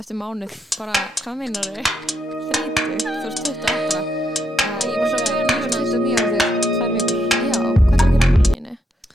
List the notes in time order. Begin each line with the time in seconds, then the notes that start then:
0.50 D#4 A#4 C#5 D#5 G5
0.72 closed hi-hat
0.94 finger snap
1.17 closed hi-hat
1.54 closed hi-hat
1.63 closed hi-hat
1.85 finger snap
2.09 closed hi-hat
2.54 finger snap, closed hi-hat
2.77 finger snap
3.00 closed hi-hat
3.37 closed hi-hat
3.45 closed hi-hat
3.68 finger snap
3.91 closed hi-hat
4.12 A#3 F4 G#4
4.36 closed hi-hat
4.59 finger snap
4.81 closed hi-hat
5.18 closed hi-hat
5.26 closed hi-hat
5.49 finger snap
5.72 closed hi-hat
6.17 finger snap, closed hi-hat
6.40 finger snap
6.63 closed hi-hat
7.00 closed hi-hat
7.08 closed hi-hat
7.31 finger snap
7.54 closed hi-hat
7.76 F1 F4 C5 D#5 G#5, kick
7.99 closed hi-hat, low woodblock
8.14 D#1
8.21 F1, finger snap
8.36 kick
8.45 closed hi-hat